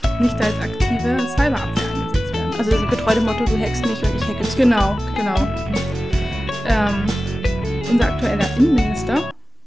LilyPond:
<<
  \new Staff \with { instrumentName = "Clean electric guitar" } { \time 7/8 \key a \major \tempo 4 = 158 e''4 cis''8 a'8 fis'4 cis''8 | b'8 cis''8 a'4 b'8 a'8 gis'8 | d''4 b'8 gis'8 fis'4 cis''8 | b'8 cis''8 a'4 b'8 a'8 gis'8 |
e''4 cis''8 a'8 fis'4 cis''8 | b'8 cis''8 a'4 b'8 a'8 gis'8 | e''4 cis''8 a'8 fis'4 cis''8 | }
  \new Staff \with { instrumentName = "Clean electric guitar" } { \time 7/8 \key a \major << { cis'8 a'4. e'4 fis'8 | cis'8 a'2. | <e a d' e'>8 e'4. d'4 e'16 fis'16 | a8 e'2. |
a8 e'16 fis'4~ fis'16 e'4 a'8 | a8 e'16 fis'4~ fis'16 e'4 a'8 | <fis cis' e' fis'>8 fis'4. e'4 e'8 | } \\ { a,4. e4 e,4 | a,4. e8 a,8 gis,8 fis,8 | e,4. e4 b,4 | e,4. e4. e,8 |
fis,4. fis4 cis4 | fis,4. fis4 cis4 | d4. fis4 a,4 | } >> }
  \new Staff \with { instrumentName = "Fingered electric bass" } { \clef bass \time 7/8 \key a \major a,,8 fis,,16 a,,4~ a,,16 fis,,8 e,8 r8 | a,,8 fis,,16 a,,4~ a,,16 fis,,8 e,8 r8 | e,,8 d,16 e,,4~ e,,16 d,8 b,,8 r8 | e,,8 d,16 e,,4~ e,,16 d,8 b,,8 r8 |
fis,,8 e,,16 fis,,4~ fis,,16 e,,8 cis,8 r8 | fis,,8 e,,16 fis,,4~ fis,,16 e,,8 cis,8 r8 | d,8 cis,16 d,4~ d,16 cis,8 a,,8 r8 | }
  \new DrumStaff \with { instrumentName = "Drums" } \drummode { \time 7/8 <hh bd>8 hh8 <hh sn>8 hh8 <hh bd>8 hh8 hh8 | <hh bd>8 hh8 <hh sn>8 hh8 <hh bd>8 hh8 hh8 | <hh bd>8 <hh sn>8 <hh sn>8 hh8 <hh bd>8 hh8 <hh sn>8 | <hh bd>8 hh8 <hh sn>8 hh8 <hh bd>8 hh8 hh8 |
<hh bd>8 hh8 <hh sn>8 hh8 <hh bd>8 hh8 <hh sn>8 | <hh bd>8 hh8 <hh sn>8 hh8 <hh bd>8 hh8 <hh sn>8 | <hh bd>8 <hh sn>8 <hh sn>8 hh8 <hh bd>8 hh8 hh8 | }
>>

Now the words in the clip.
nicht als aktive Cyberabwehr eingesetzt werden. Also das ist getreu dem Motto, du hackst mich und ich hacke zurück. Genau, Okay. genau. Mhm. Ähm, unser aktueller Innenminister,